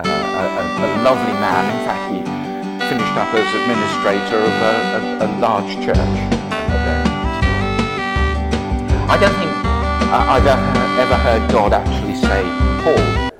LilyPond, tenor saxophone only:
\new Staff \with { instrumentName = "Tenor saxophone" } { \time 4/4 \key g \major \tempo 4 = 162 a'8 g'8 e'8 g'8 e'8 d'8 b8 d'8 | b8 a8 g8 r2 b8 | d'8 e'8 g'4 e'8 d'8 b8 b8~ | b2~ b8 r4. |
r4. a8 b4 d'8 e'8 | g'8 a'4 g'4 r4. | r8 d'4. bes8 d'4 d'8~ | d'4 d'2 r4 |
r4 b8 d'4 g'8 a'8 b'8 | }